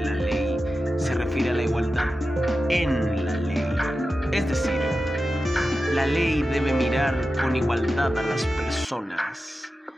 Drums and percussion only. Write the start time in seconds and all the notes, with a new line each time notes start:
0.05 cabasa
0.20 kick, cabasa
0.32 snare, mid tom, cabasa
0.47 cabasa
0.59 kick, cabasa
0.75 cabasa
0.86 cabasa
1.01 mid tom, cabasa
1.13 kick, cabasa
1.29 cabasa
1.40 snare, cabasa
1.56 cabasa
1.67 mid tom, cabasa
1.83 cabasa
1.94 kick, cabasa
2.10 cabasa
2.21 cabasa
2.36 mid tom, cabasa
2.48 snare, cabasa
2.63 cabasa
2.75 kick, cabasa
2.91 cabasa
3.02 mid tom, cabasa
3.17 snare, cabasa
3.29 cabasa
3.45 cabasa
3.56 snare, cabasa
3.71 kick, mid tom, cabasa
3.83 cabasa
3.99 cabasa
4.10 kick, closed hi-hat, cabasa
4.26 mid tom, cabasa
4.37 cabasa
4.53 kick, closed hi-hat, cabasa
4.64 snare, closed hi-hat, cabasa
4.80 cabasa
4.91 kick, mid tom, frame drum, cabasa
5.07 closed hi-hat, cabasa
5.18 closed hi-hat, cabasa
5.34 cabasa
5.45 kick, cabasa
5.61 closed hi-hat, mid tom, cabasa
5.72 snare, closed hi-hat, cabasa
5.88 cabasa
5.99 cabasa
6.15 closed hi-hat, cabasa
6.26 kick, closed hi-hat, mid tom, cabasa
6.42 cabasa
6.53 cabasa
6.69 closed hi-hat, cabasa
6.81 snare, closed hi-hat, cabasa
6.96 mid tom, cabasa
7.07 kick, frame drum, cabasa
7.23 closed hi-hat, cabasa
7.34 closed hi-hat, cabasa
7.50 snare, cabasa
7.61 mid tom, frame drum, cabasa
7.77 closed hi-hat, cabasa
7.88 snare, closed hi-hat, cabasa
8.04 kick, cabasa
8.15 cabasa
8.31 closed hi-hat, mid tom, cabasa
8.42 kick, closed hi-hat, cabasa
8.58 cabasa
8.70 cabasa